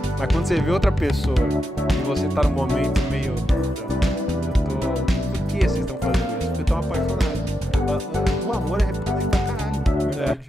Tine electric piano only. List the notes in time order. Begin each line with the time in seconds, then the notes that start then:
1.36 D4 F#4 C#5 E5
1.77 D4 F#4 C#5 E5
2.69 D4 F#4 C#5 E5
3.49 C4 E4 B4 D5
3.90 C4 E4 B4 D5
4.81 C4 E4 B4 E5
5.61 C4 A4 A#4 D5
6.02 C4 A4 A#4 F5
6.94 C4 A4 A#4 E5
7.73 B3 G4 A4 F#5
8.14 B3 G4 A4 F#5
9.06 B3 G4 A4 E5 F#5
9.34 F#5
9.60 A5
9.86 D4 F#4 C#5 E5
10.27 D4 F#4 C#5 E5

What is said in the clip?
Mas quando você vê outra pessoa e você tá num momento meio, puta, mano, eu tô. Por que vocês estão fazendo isso? Porque estão apaixonados. O amor é repugnante pra caralho, mano, é verdade.